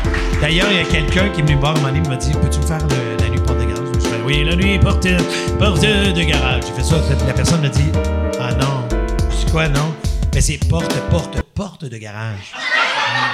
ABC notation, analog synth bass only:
X:1
M:4/4
L:1/16
Q:"Swing 16ths" 1/4=105
K:Ddor
V:1 name="Analog synth bass" clef=bass
F,,,3 E,,, z2 F,,,2 z F,,, F,,, z2 F,, z ^C,, | D,,3 D,, z2 F,,2 D,,2 z C,, z2 A,,, ^C,, | D,,3 C,, z2 D,,2 D, D,, z D,, C,, D,, z D,, | _E,,3 E,, z2 F,,2 E,,2 z D,, z2 G,,, ^F,,, |
G,,,3 F,,, z2 G,,,2 E,,, E,, E,, z2 E,, z D,, |]